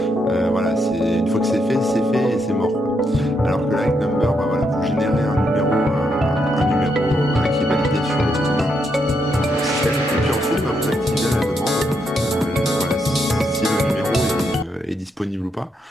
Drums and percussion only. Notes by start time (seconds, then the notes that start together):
0.02 cabasa
0.17 cabasa
0.41 cabasa
0.51 cabasa
0.66 cabasa
0.91 cabasa
1.01 cabasa
1.16 cabasa
1.40 cabasa
1.51 cabasa
1.65 cabasa
1.90 cabasa
2.00 cabasa
2.15 cabasa
2.40 cabasa
2.50 cabasa
2.64 cabasa
2.89 cabasa
2.99 cabasa
3.14 high conga, cabasa
3.39 low conga, cabasa
3.49 high conga, cabasa
3.64 cabasa
3.87 high conga, cabasa
3.98 cabasa
4.13 cabasa
4.23 high conga, low conga
4.38 cabasa
4.48 cabasa
4.62 high conga, cabasa
4.88 cabasa
4.98 cabasa
5.12 high conga, cabasa
5.37 low conga, cabasa
5.47 high conga, cabasa
5.62 cabasa
5.86 high conga, cabasa
5.97 cabasa
6.12 cabasa
6.21 high conga, low conga
6.36 cabasa
6.46 cabasa
6.61 high conga, cabasa
6.86 cabasa
6.96 cabasa
7.11 high conga, cabasa
7.35 low conga, cabasa
7.45 high conga, cabasa
7.60 cabasa
7.85 high conga, cabasa
7.95 cabasa
8.10 cabasa
8.20 high conga, low conga
8.35 cabasa
8.45 cabasa
8.59 high conga, cabasa
8.84 cabasa
8.94 cabasa
9.09 high conga, cabasa
9.34 low conga, cabasa
9.43 high conga, cabasa
9.59 cabasa
9.83 high conga, cabasa
9.94 cabasa
10.08 cabasa
10.17 high conga, low conga
10.33 cabasa
10.43 cabasa
10.57 high conga, cabasa
10.83 cabasa
10.92 kick, cabasa
11.07 closed hi-hat, high conga, cabasa
11.17 open hi-hat
11.31 closed hi-hat, low conga, cabasa
11.42 kick, high conga, cabasa
11.57 closed hi-hat, cabasa
11.67 open hi-hat
11.81 closed hi-hat, high conga, cabasa
11.92 kick, cabasa
12.07 cabasa
12.16 open hi-hat, high conga, low conga
12.31 closed hi-hat, cabasa
12.41 kick, cabasa
12.56 high conga, cabasa
12.66 open hi-hat
12.81 closed hi-hat, cabasa
12.91 kick, cabasa
13.05 closed hi-hat, high conga, cabasa
13.15 open hi-hat
13.30 closed hi-hat, low conga, cabasa
13.40 kick, high conga, cabasa
13.55 closed hi-hat, cabasa
13.65 open hi-hat
13.80 closed hi-hat, high conga, cabasa
13.90 kick, cabasa
14.05 cabasa
14.15 open hi-hat, high conga, low conga
14.29 closed hi-hat, cabasa
14.39 kick, open hi-hat, cabasa
14.54 high conga, cabasa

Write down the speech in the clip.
euh, voilà c'est une fois que c'est fait c'est fait et c'est mort quoi. alors que avec Number bah voilà vous générez un numéro un, un numéro voilà qui est validé sur le leur système et puis ensuite bah, vous activez à la demande euh, voilà si si le numéro est, euh, est disponible ou pas